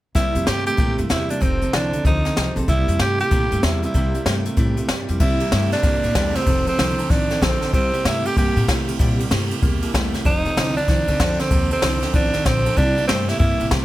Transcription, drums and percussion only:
0.15 kick, snare, closed hi-hat
0.35 closed hi-hat
0.47 snare, closed hi-hat
0.66 closed hi-hat
0.78 kick, closed hi-hat
0.98 closed hi-hat
1.10 snare, closed hi-hat
1.30 closed hi-hat
1.42 kick, closed hi-hat
1.62 closed hi-hat
1.73 snare, closed hi-hat
1.93 closed hi-hat
2.05 kick, closed hi-hat
2.25 snare, closed hi-hat
2.37 snare, closed hi-hat
2.57 closed hi-hat
2.68 kick, closed hi-hat
2.88 closed hi-hat
2.99 snare, closed hi-hat
3.20 closed hi-hat
3.31 kick, closed hi-hat
3.51 closed hi-hat
3.63 snare, closed hi-hat
3.83 closed hi-hat
3.95 kick, closed hi-hat
4.15 closed hi-hat
4.26 snare, closed hi-hat
4.45 closed hi-hat
4.57 kick, closed hi-hat
4.77 closed hi-hat
4.88 snare, closed hi-hat
5.09 closed hi-hat
5.20 kick, crash
5.40 ride
5.52 snare, ride
5.72 snare, ride
5.83 kick, snare, ride
6.04 ride
6.15 kick, snare, ride
6.35 snare, ride
6.46 kick, ride
6.67 ride
6.79 snare, ride
6.99 ride
7.10 kick, snare, ride
7.30 snare, ride
7.42 kick, snare, ride
7.62 snare, ride
7.73 kick, ride
7.94 ride
8.05 snare, ride
8.25 ride
8.37 kick, ride
8.57 ride
8.68 kick, snare, ride
8.88 ride
9.00 kick, ride
9.20 ride
9.31 snare, ride
9.51 ride
9.62 kick, ride
9.82 ride
9.94 kick, snare, ride
10.14 snare, ride
10.25 kick, ride
10.45 ride
10.57 snare, ride
10.77 ride
10.88 kick, snare, ride
11.08 ride
11.20 kick, snare, ride
11.39 snare, ride
11.51 kick, ride
11.71 ride
11.82 snare, ride
12.02 snare, ride
12.13 kick, ride
12.33 snare, ride
12.46 kick, snare, ride
12.66 ride
12.77 kick, ride
12.97 ride
13.09 snare, ride
13.29 snare, ride
13.40 kick, ride
13.60 ride
13.71 kick, snare, ride

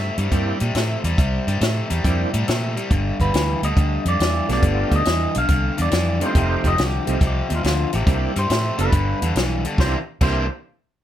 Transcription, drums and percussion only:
0.18 closed hi-hat
0.32 kick, closed hi-hat
0.60 closed hi-hat
0.75 snare, closed hi-hat
1.04 closed hi-hat
1.18 kick, closed hi-hat
1.48 closed hi-hat
1.61 snare, closed hi-hat
1.90 closed hi-hat
2.04 kick, closed hi-hat
2.34 closed hi-hat
2.48 snare, closed hi-hat
2.77 closed hi-hat
2.91 kick, closed hi-hat
3.20 kick, closed hi-hat
3.34 snare, closed hi-hat
3.63 closed hi-hat
3.77 kick, closed hi-hat
4.06 closed hi-hat
4.20 snare, closed hi-hat
4.49 snare, closed hi-hat
4.63 kick, closed hi-hat
4.91 kick, closed hi-hat
5.05 snare, closed hi-hat
5.35 closed hi-hat
5.49 kick, closed hi-hat
5.78 closed hi-hat
5.91 snare, closed hi-hat
6.21 closed hi-hat
6.35 kick, closed hi-hat
6.64 kick, closed hi-hat
6.78 snare, closed hi-hat
7.07 closed hi-hat
7.21 kick, closed hi-hat
7.50 closed hi-hat
7.64 snare, closed hi-hat
7.93 closed hi-hat
8.07 kick, closed hi-hat
8.36 closed hi-hat
8.50 snare, closed hi-hat
8.79 closed hi-hat
8.92 kick, closed hi-hat
9.22 closed hi-hat
9.36 snare, closed hi-hat
9.65 closed hi-hat
9.78 kick, snare
10.21 kick, crash

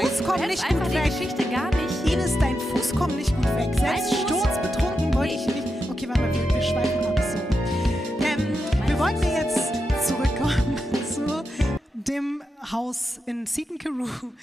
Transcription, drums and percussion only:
0.02 snare, muted conga, high conga
0.20 closed hi-hat, muted conga, high conga
0.36 closed hi-hat, low conga
0.55 closed hi-hat
0.70 kick, closed hi-hat, muted conga
0.88 snare, closed hi-hat, muted conga
1.05 kick, closed hi-hat
1.24 closed hi-hat
1.39 snare, muted conga
1.56 closed hi-hat, muted conga, high conga
1.72 kick, closed hi-hat
1.90 closed hi-hat, low conga
2.05 kick, closed hi-hat, muted conga, high conga
2.24 closed hi-hat, muted conga
2.40 kick, closed hi-hat, high conga
2.60 closed hi-hat
2.74 snare, high conga
2.93 closed hi-hat, high conga
3.09 closed hi-hat, low conga
3.26 kick, closed hi-hat
3.43 kick, closed hi-hat
3.61 closed hi-hat, muted conga
3.77 kick, closed hi-hat
3.96 closed hi-hat
4.12 snare, muted conga
4.29 closed hi-hat, high conga
4.45 kick, closed hi-hat
4.63 closed hi-hat, low conga
4.78 kick, closed hi-hat, high conga
4.98 closed hi-hat
5.13 kick, closed hi-hat, high conga
5.32 closed hi-hat
5.47 snare, muted conga, high conga
5.66 closed hi-hat, high conga
5.81 closed hi-hat, low conga
5.99 closed hi-hat
6.15 kick, closed hi-hat, muted conga
6.33 snare, closed hi-hat, muted conga
6.50 kick, closed hi-hat
6.68 closed hi-hat
6.84 snare, muted conga
7.01 closed hi-hat, muted conga, high conga
7.17 kick, closed hi-hat, low conga
7.35 closed hi-hat, low conga
7.50 kick, closed hi-hat, high conga
7.69 closed hi-hat, muted conga
7.85 kick, closed hi-hat, high conga
8.04 closed hi-hat
8.19 snare, muted conga, high conga
8.38 closed hi-hat, muted conga, high conga
8.53 open hi-hat, low conga
8.72 kick, closed hi-hat
8.88 kick, closed hi-hat
9.06 closed hi-hat, muted conga
9.22 kick, closed hi-hat
9.40 closed hi-hat
9.56 snare
9.74 closed hi-hat, high conga
9.90 kick, closed hi-hat
10.08 closed hi-hat, low conga
10.24 kick, closed hi-hat, high conga
10.44 closed hi-hat
10.58 kick, closed hi-hat, high conga
10.77 closed hi-hat
10.92 snare, muted conga, high conga
11.10 closed hi-hat, high conga
11.26 closed hi-hat, low conga
11.45 closed hi-hat
11.60 kick, closed hi-hat, muted conga

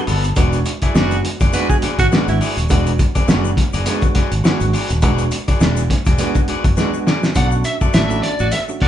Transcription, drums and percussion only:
0.07 open hi-hat, shaker
0.24 closed hi-hat, shaker
0.36 kick, closed hi-hat, shaker
0.53 closed hi-hat, shaker
0.65 closed hi-hat, shaker
0.82 kick, closed hi-hat, shaker
0.95 snare, shaker
1.11 closed hi-hat, shaker
1.25 closed hi-hat
1.40 kick, closed hi-hat, shaker
1.53 snare, closed hi-hat, shaker
1.70 kick, shaker
1.82 snare, closed hi-hat
1.99 kick, closed hi-hat, shaker
2.12 snare, shaker
2.28 closed hi-hat, shaker
2.41 open hi-hat, shaker
2.58 closed hi-hat, shaker
2.69 kick, closed hi-hat, shaker
2.86 closed hi-hat, shaker
2.99 kick, closed hi-hat, shaker
3.15 kick, closed hi-hat, shaker
3.28 snare, shaker
3.45 shaker
3.57 kick, snare, closed hi-hat
3.73 closed hi-hat, shaker
3.86 snare, closed hi-hat, shaker
4.02 kick, closed hi-hat, shaker
4.15 kick, snare, closed hi-hat
4.32 closed hi-hat, shaker
4.44 snare, shaker
4.60 closed hi-hat, shaker
4.73 open hi-hat, shaker
4.90 closed hi-hat, shaker
5.02 kick, closed hi-hat, shaker
5.18 closed hi-hat, shaker
5.31 closed hi-hat, shaker
5.48 kick, closed hi-hat, shaker
5.61 snare, shaker
5.77 closed hi-hat, shaker
5.90 kick, snare, closed hi-hat
6.05 kick, closed hi-hat, shaker
6.18 snare, closed hi-hat, shaker
6.35 kick, closed hi-hat, shaker
6.48 closed hi-hat
6.64 kick, closed hi-hat, shaker
6.77 snare, shaker
6.94 shaker
7.07 snare, shaker
7.23 snare, shaker
7.35 kick, closed hi-hat, shaker
7.51 shaker
7.64 closed hi-hat, shaker
7.81 kick, shaker
7.94 snare, closed hi-hat, shaker
8.10 shaker
8.23 snare, closed hi-hat
8.39 shaker
8.52 snare, closed hi-hat, shaker
8.69 shaker
8.80 kick, snare, open hi-hat

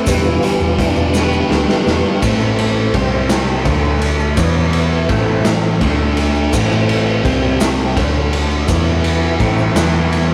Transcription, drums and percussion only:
0.07 kick, closed hi-hat, maracas
0.24 maracas
0.42 closed hi-hat, maracas
0.60 maracas
0.79 kick, closed hi-hat
0.96 maracas
1.14 snare, maracas
1.33 maracas
1.51 snare
1.69 snare
1.86 snare, maracas
2.22 kick, ride, maracas
2.40 maracas
2.58 ride
2.94 kick, ride
3.29 snare, ride, maracas
3.65 kick, ride, maracas
4.02 ride
4.20 maracas
4.37 kick, ride, maracas
4.73 ride
5.09 kick, ride
5.45 snare, ride, maracas
5.81 kick, ride, maracas
6.17 ride
6.35 maracas
6.53 kick, crash, maracas
6.72 maracas
6.89 ride
7.25 kick, ride
7.61 snare, ride, maracas
7.97 kick, ride, maracas
8.33 ride
8.51 maracas
8.68 kick, ride, maracas
9.04 ride
9.40 kick, ride
9.58 maracas
9.76 snare, ride, maracas
10.12 ride, maracas

